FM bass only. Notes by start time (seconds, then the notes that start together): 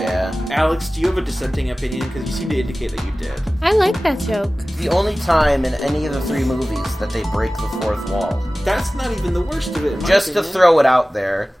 0.08 F2
0.33 G1
0.71 G1
1.05 G1
1.44 G1
1.54 F1
1.78 F1
2.02 C2
2.26 F1
2.65 F1
2.99 F1
3.37 F1
3.47 D2
3.71 D2
3.95 C2
4.20 D2
4.58 D2
4.92 D2
5.31 D2
5.41 A1
5.65 A1
5.89 G2
6.13 A1
6.52 A1
6.86 A1
7.24 A1
7.34 G1
7.58 G1
7.83 F2
8.07 G1
8.45 G1
8.79 G1
9.18 G1
9.52 F1
9.76 C2
10.00 F1